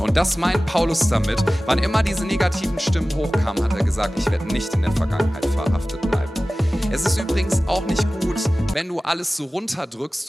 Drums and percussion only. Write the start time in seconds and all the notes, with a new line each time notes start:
0.08 kick, high bongo, cabasa
0.22 cabasa
0.31 closed hi-hat, cabasa
0.45 closed hi-hat, cabasa
0.54 kick, cross-stick, cabasa
0.67 cabasa
0.78 closed hi-hat, cabasa
0.91 cabasa
1.01 kick, cabasa
1.15 mid tom, cabasa
1.24 closed hi-hat, cabasa
1.38 mid tom, cabasa
1.47 kick, cross-stick, cabasa
1.61 cabasa
1.71 closed hi-hat, high bongo, cabasa
1.85 cabasa
1.94 kick, high bongo, cabasa
2.09 cabasa
2.17 closed hi-hat, cabasa
2.31 closed hi-hat, cabasa
2.40 kick, cross-stick, cabasa
2.55 cabasa
2.64 closed hi-hat, cabasa
2.77 cabasa, low woodblock
2.87 kick, cabasa
3.01 cabasa
3.10 closed hi-hat, cabasa
3.24 cabasa
3.34 kick, cross-stick, cabasa
3.47 high bongo, cabasa
3.57 closed hi-hat, cabasa
3.72 cabasa
3.80 kick, high bongo, cabasa
3.94 cabasa
4.03 closed hi-hat, cabasa, low woodblock
4.17 closed hi-hat, cabasa
4.26 kick, cross-stick, cabasa
4.40 cabasa
4.49 closed hi-hat, cabasa
4.63 cabasa
4.73 kick, cabasa
4.86 mid tom, cabasa
4.96 kick, closed hi-hat, cabasa
5.10 mid tom, cabasa
5.20 kick, cross-stick, cabasa
5.34 cabasa
5.42 closed hi-hat, high bongo, cabasa
5.57 cabasa
5.65 kick, high bongo, cabasa
5.80 cabasa
5.89 closed hi-hat, cabasa
6.03 closed hi-hat, cabasa
6.13 kick, cross-stick, cabasa
6.26 cabasa
6.36 closed hi-hat, cabasa
6.49 cabasa, low woodblock
6.59 kick, cabasa
6.73 cabasa
6.82 closed hi-hat, cabasa
6.96 cabasa
7.05 kick, cross-stick, cabasa
7.19 high bongo, cabasa
7.29 closed hi-hat, cabasa
7.42 cabasa
7.52 kick, high bongo, cabasa
7.67 cabasa
7.76 closed hi-hat, cabasa
7.89 closed hi-hat, cabasa
7.99 kick, cross-stick, cabasa
8.13 cabasa
8.21 closed hi-hat, cabasa
8.35 cabasa
8.45 kick, cabasa
8.59 mid tom, cabasa
8.68 closed hi-hat, cabasa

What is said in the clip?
Und das meint Paulus damit. Wann immer diese negativen Stimmen hochkamen, hat er gesagt, ich werde nicht in der Vergangenheit verhaftet bleiben. Es ist übrigens auch nicht gut, wenn du alles so runterdrückst.